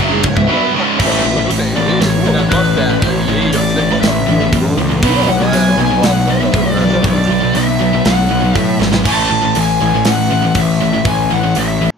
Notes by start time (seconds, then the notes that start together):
Already playing: E5
0.00 F#1 F#2 C#3 F#3
0.11 G#4
0.22 C#1 C#2 G#2 C#5, kick, ride
0.36 C#1 C#2 G#2 E5, kick
0.49 B2 F#3 B3 E5
0.75 C#2 G#2 C#3
0.99 A1 A2 E3 A3 E5, kick, crash
1.25 A1 A2 E3
1.38 A2 E3
1.50 A1 A2 E3, open hi-hat
1.75 A1 A2 E3 D5
1.88 A2 E3
2.00 A1 A2 E3 C#5, snare, open hi-hat
2.25 A2 E3
2.38 A2 E3
2.49 A1 A2 E3 B4, kick, open hi-hat
2.77 A2 E3
2.89 A2 E3
3.00 A1 A2 E3 C#5, kick, open hi-hat
3.27 A1 A2 E3
3.41 A2 E3
3.50 A1 A2 E3 D5, open hi-hat
3.78 A2 E3
3.91 A2 E3
4.01 A1 A2 E3 E5, snare, open hi-hat
4.27 A1 A2 E3
4.41 A2 E3
4.52 F#2 A2 E3, kick, open hi-hat
4.78 C#2 A2 E3
4.91 A2 E3
5.03 B1 B2 F#3 B3, kick, open hi-hat
5.28 B1 B2 F#3 F#5
5.41 B2 F#3 G#5
5.53 B1 B2 F#3, open hi-hat
5.77 B1 B2 F#3
5.82 G#5
5.91 B2 F#3
6.02 B1 B2 F#3 F#5, snare, open hi-hat
6.30 B2 F#3 E5
6.41 B2 F#3
6.54 B1 B2 F#3, kick, open hi-hat
6.77 B2 D5
6.81 B2 F#3
6.90 B2 F#3
6.94 B2
7.02 B1 B2 F#3 D5, kick, open hi-hat
7.07 B2 F#3
7.28 B1 B2 F#3
7.32 B2
7.43 B2 F#3
7.55 B1 B2 F#3 E5, open hi-hat
7.81 B2 F#3
7.94 B2 F#3
8.05 B1 B2 F#3 F#5, snare, open hi-hat
8.30 B1 B2 F#3
8.44 B2 F#3
8.55 A2 B2 F#3 E5, kick, open hi-hat
8.80 G#1 B2 F#3, snare
8.93 B2 F#3, snare
9.05 A1 A2 E3 A3 A5, kick, crash, splash
9.31 A1 A2 E3
9.43 A2 E3
9.55 A1 A2 E3 G#5, open hi-hat
9.81 A1 A2 E3
9.94 A2 E3
10.05 A1 A2 E3 F#5, snare, open hi-hat
10.31 A2 E3
10.44 A2 E3
10.55 A1 A2 E3 E5, kick, open hi-hat
10.80 A2 E3
10.93 A2 E3
11.05 A1 A2 E3 G#5, kick, open hi-hat
11.30 A1 A2 E3 F#5
11.43 A2 E3
11.55 A1 A2 E3 E5, open hi-hat
11.81 A2 E3